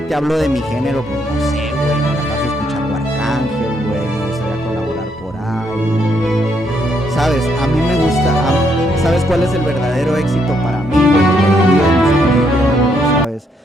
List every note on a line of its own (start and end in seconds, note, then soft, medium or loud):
0.39 0.47 C#2 soft
0.39 0.47 C#3 medium
0.39 0.47 C#4 medium
0.39 0.60 C#5 medium
0.61 0.83 A1 soft
0.61 0.83 A2 soft
0.61 0.70 A3 soft
0.61 0.84 A4 medium
0.61 0.69 A4 soft
0.83 1.05 B1 medium
0.83 1.05 B2 medium
0.83 0.92 B3 medium
0.83 1.05 B4 medium
0.83 1.06 B4 medium
1.05 1.13 C#2 medium
1.05 1.14 C#3 medium
1.05 1.27 C#4 medium
1.05 1.27 C#5 medium
1.26 1.60 D2 medium
1.26 1.60 D3 medium
1.26 1.61 D4 medium
1.26 1.60 D5 medium
1.59 1.72 C#3 medium
1.59 1.65 C#4 medium
1.59 1.71 C#5 medium
1.59 1.66 C#5 medium
1.70 2.04 D2 medium
1.70 2.04 D3 medium
1.70 2.04 D4 medium
1.70 2.03 D5 medium
1.70 2.04 D5 medium
2.05 2.16 E3 medium
2.05 2.16 E4 medium
2.05 2.16 E5 medium
2.14 2.59 D2 medium
2.14 2.59 D3 medium
2.14 2.59 D4 medium
2.14 2.58 D5 medium
2.14 2.59 D5 medium
2.59 3.45 C#2 medium
2.59 3.45 C#2 soft
2.59 3.01 C#4 soft
2.59 3.01 A4 medium
2.59 3.02 A5 soft
3.03 3.49 C#4 soft
3.03 3.48 A4 soft
3.03 3.24 E5 medium
3.03 3.48 A5 medium
3.25 3.37 C#5 medium
3.37 3.49 B4 medium
3.48 3.93 D2 soft
3.48 3.93 D2 medium
3.48 3.94 B3 soft
3.48 3.83 A4 medium
3.48 3.94 A4 soft
3.48 3.93 A5 soft
3.83 3.94 B4 soft
3.92 4.85 E1 soft
3.92 4.85 E2 soft
3.92 4.39 E4 soft
3.92 4.39 A4 soft
3.92 4.38 D5 medium
3.92 4.39 A5 soft
4.39 4.85 E4 soft
4.39 4.85 A4 soft
4.39 4.86 C#5 soft
4.39 4.85 A5 soft
4.86 4.94 E1 soft
4.86 4.94 E2 soft
4.86 4.94 E4 soft
4.86 4.94 G#4 soft
4.86 5.12 B5 soft
5.32 5.71 A1 medium
5.32 5.72 A2 medium
5.54 5.98 E4 soft
5.54 5.98 A4 soft
5.54 5.98 C#6 soft
5.76 6.16 A1 medium
5.76 6.16 A2 medium
5.76 5.97 C#5 medium
5.98 6.43 E4 soft
5.98 6.06 A4 medium
5.98 6.43 A4 soft
5.98 6.42 C#6 soft
6.20 6.61 A1 medium
6.20 6.61 A2 medium
6.20 6.43 B4 medium
6.42 6.66 E4 soft
6.42 6.66 A4 soft
6.42 6.65 C#5 medium
6.42 6.65 C#6 soft
6.65 7.05 B1 medium
6.65 7.05 B2 medium
6.65 6.87 B3 soft
6.65 6.87 G#4 soft
6.65 6.99 D5 medium
6.65 6.87 B5 soft
6.88 7.32 B3 medium
6.88 7.32 G#4 soft
6.88 7.32 B5 soft
6.99 7.10 C#5 medium
7.10 7.50 B1 medium
7.10 7.50 B2 medium
7.10 7.45 D5 medium
7.34 7.77 B3 medium
7.34 7.77 G#4 medium
7.34 7.76 B5 medium
7.46 7.56 E5 medium
7.55 7.95 B1 medium
7.55 7.95 B2 medium
7.55 7.63 D5 medium
7.78 8.00 B3 medium
7.78 8.00 G#4 medium
7.78 8.00 E5 medium
7.78 7.99 B5 medium
8.00 8.39 D2 medium
8.00 8.33 F#5 loud
8.22 8.43 B3 medium
8.22 8.43 F#4 medium
8.22 8.43 B5 soft
8.35 8.39 D5 medium
8.43 8.83 E1 medium
8.43 8.83 E2 medium
8.43 8.65 B3 medium
8.43 8.65 E4 medium
8.43 8.76 C#5 loud
8.43 8.65 G5 medium
8.66 8.88 B3 medium
8.66 8.87 E4 medium
8.66 8.88 G5 medium
8.77 8.88 B4 medium
8.87 9.28 F#1 medium
8.87 9.27 F#2 medium
8.87 9.10 F#3 medium
8.87 9.09 E4 medium
8.87 9.21 A#4 medium
8.87 9.10 F#5 medium
9.10 9.32 F#3 soft
9.10 9.32 E4 soft
9.10 9.32 F#5 medium
9.22 9.31 C#5 medium
9.33 9.73 B1 medium
9.33 9.73 B2 medium
9.33 9.55 F#3 soft
9.33 9.55 D4 soft
9.33 9.77 C#5 medium
9.33 9.54 F#5 soft
9.55 10.00 F#3 soft
9.55 10.00 D4 soft
9.55 9.73 F#5 soft
9.77 10.18 B1 medium
9.77 10.18 B2 medium
9.77 10.23 B4 medium
9.77 9.85 F#5 medium
10.00 10.46 F#3 soft
10.00 10.46 D4 soft
10.00 10.23 D5 medium
10.23 10.64 B1 medium
10.23 10.64 B2 medium
10.23 10.46 E5 medium
10.46 10.69 F#3 soft
10.46 10.69 D4 soft
10.46 10.69 F#5 medium
10.91 11.00 D2 medium
10.91 11.00 D3 medium
10.91 11.13 D4 loud
10.91 11.00 D4 medium
10.91 11.12 D5 medium
11.14 11.36 F#2 loud
11.14 11.36 F#3 loud
11.14 11.22 F#4 loud
11.14 11.37 F#4 loud
11.14 11.36 F#5 medium
11.36 11.59 G2 medium
11.36 11.59 G3 medium
11.36 11.59 G4 medium
11.36 11.45 G4 medium
11.36 11.58 G5 medium
11.58 11.81 F#2 medium
11.58 11.81 F#3 loud
11.58 11.81 F#4 loud
11.58 11.67 F#4 medium
11.58 11.82 F#5 medium
11.81 12.03 E2 medium
11.81 12.03 E3 medium
11.81 12.03 E4 medium
11.81 11.90 E5 medium
12.03 12.25 D2 medium
12.03 12.25 D3 medium
12.03 12.25 D4 medium
12.03 12.13 D4 medium
12.03 12.25 D5 medium
12.25 12.48 B1 medium
12.25 12.48 B2 medium
12.25 12.48 B3 medium
12.25 12.34 B3 medium
12.25 12.48 B4 medium
12.47 12.70 C#2 medium
12.47 12.70 C#3 medium
12.47 12.70 C#4 loud
12.47 12.57 C#4 medium
12.47 12.71 C#5 medium
12.70 12.78 B1 medium
12.70 12.78 B2 medium
12.70 12.92 B3 medium
12.70 12.93 B3 medium
12.70 12.92 B4 medium
12.92 13.24 D2 medium
12.92 13.24 D3 medium
12.92 13.24 D4 loud
12.92 13.24 D4 medium
12.92 13.24 D5 medium